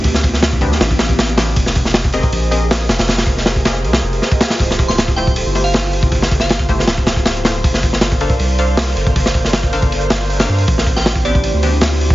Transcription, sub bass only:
\new Staff \with { instrumentName = "Sub bass" } { \clef bass \time 4/4 \key d \minor \tempo 4 = 158 d,2 a,,2 | f,,4.~ f,,16 r16 bes,,4. f,,16 f,,16~ | f,,2 c,8 f,,8 r4 | d,,2~ d,,16 g,,4.~ g,,16~ |
g,,2 d,,2 | g,,4.~ g,,16 r16 c,4. g,,16 g,,16~ | g,,2~ g,,8 g,,4 g,8 | a,,2~ a,,16 d,4.~ d,16 | }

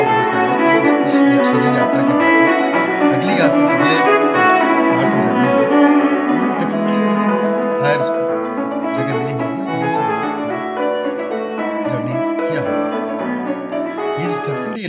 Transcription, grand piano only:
\new Staff \with { instrumentName = "Grand piano" } { \time 3/4 \key fis \minor \tempo 4 = 111 a,16 fis'16 cis'16 b16 cis'16 a'16 fis'16 cis'16 fis'16 cis''16 fis'16 a'16 | \key a \major cis,16 e'16 cis'16 b16 cis'16 a'16 e'16 cis'16 b,,16 fis'16 d'16 cis'16 | e,16 e'16 d'16 cis'16 d'16 b'16 e'16 d'16 a,16 e'16 cis'16 b16 | fis,16 fis'16 cis'16 b16 cis'16 a'16 fis'16 cis'16 d,16 fis'16 d'16 cis'16 |
e,16 e'16 b16 a16 b16 b'16 e'16 b16 e'16 b'16 e'16 b'16 | a,8 cis'8 e'8 a'8 cis'8 e8 | a,8 d'8 fis'8 b'8 d'8 a8 | gis,8 d'8 e'8 b'8 a,8 <e' a'>8 |
b,,8 d'8 e'8 gis'8 d'8 b,8 | }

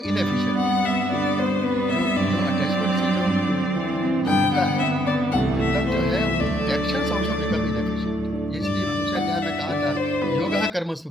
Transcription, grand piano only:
\new Staff \with { instrumentName = "Grand piano" } { \time 4/4 \key g \major \tempo 4 = 113 g,8 b8 c'8 b8 d8 b8 c'8 b8 | g,8 c'8 d'8 c'8 g,8 d8 e8 c'8 | g,8 b8 c'8 b8 c,8 a8 b8 a8 | d,8 d'8 e'8 d'8 a,8 d'8 e'8 d'8 |
g,8 d'8 e'8 d'8 d8 d'8 e'8 d'8 | }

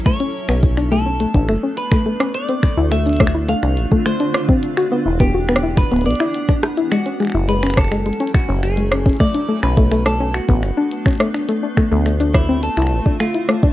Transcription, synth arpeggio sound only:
\new Staff \with { instrumentName = "Synth arpeggio sound" } { \time 4/4 \key b \minor \tempo 4 = 105 a16 cis'16 r16 b16 r16 d'16 a16 cis'16 a16 d'16 a16 cis'16 r16 a16 a16 cis'16 | r16 c'16 r16 e'16 a16 d'16 a16 e'16 a16 d'16 r16 a16 a16 d'16 r16 c'16 | r16 fis'16 b16 e'16 b16 fis'16 b16 e'16 r16 b16 b16 e'16 r16 d'16 r16 e'16 | gis16 cis'16 gis16 e'16 gis16 cis'16 r16 gis16 gis16 cis'16 r16 cis'16 r16 gis16 cis'16 cis'16 |
a16 d'16 a16 cis'16 a16 a16 a16 cis'16 r16 b16 r16 d'16 r16 cis'16 a16 d'16 | a16 d'16 a16 a16 a16 d'16 r16 c'16 r16 e'16 r16 d'16 a16 e'16 a16 d'16 | }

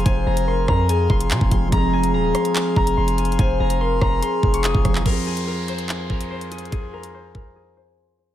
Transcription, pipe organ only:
\new Staff \with { instrumentName = "Pipe organ" } { \time 4/4 \key f \minor \tempo 4 = 144 <f c' aes' f''>1 | <f c' aes' f''>1~ | <f c' aes' f''>1 | <f, f aes' c''>1~ |
<f, f aes' c''>1 | }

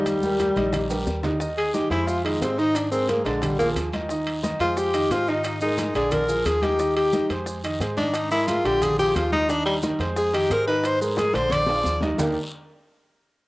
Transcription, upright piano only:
\new Staff \with { instrumentName = "Upright piano" } { \time 4/4 \key ees \major \tempo 4 = 178 <ees ees' ees''>8 <g g' bes'>4 <ees ees' ees''>4 <g g' bes'>4 <ees ees' ees''>8 | <ees ees' ees''>4 <ees ees' ees''>8 <aes aes' c''>4 <ees ees' ees''>8 <aes aes' c''>8 <ees ees' ees''>8~ | <ees ees' ees''>8 <aes aes' bes'>8 <aes aes' bes'>8 <d d' d''>4 <f f' aes'>4 <ees ees' ees''>8 | <ees ees' ees''>4 <ees ees' ees''>8 <aes aes' c''>4 <ees ees' ees''>8 <aes aes' c''>8 <ees ees' ees''>8~ |
<ees ees' ees''>8 <aes aes' bes'>8 <aes aes' bes'>8 <d d' d''>4 <f f' aes'>4 <ees ees' ees''>8 | <ees ees' ees''>4 <ees ees' ees''>8 <aes aes' c''>4 <ees ees' ees''>8 <aes aes' c''>8 <ees ees' ees''>8~ | <ees ees' ees''>8 <aes aes' bes'>8 <aes aes' bes'>8 <d d' d''>4 <f f' aes'>4 <ees ees' ees''>8 | <ees ees' ees''>4 <ees ees' ees''>8 <aes aes' c''>4 <ees ees' ees''>8 <aes aes' c''>8 <ees ees' ees''>8~ |
<ees ees' ees''>8 <aes aes' bes'>8 <aes aes' bes'>8 <d d' d''>4 <f f' aes'>4 <ees ees' ees''>8 | <ees bes d' ees' g' bes'>8 r2. r8 | }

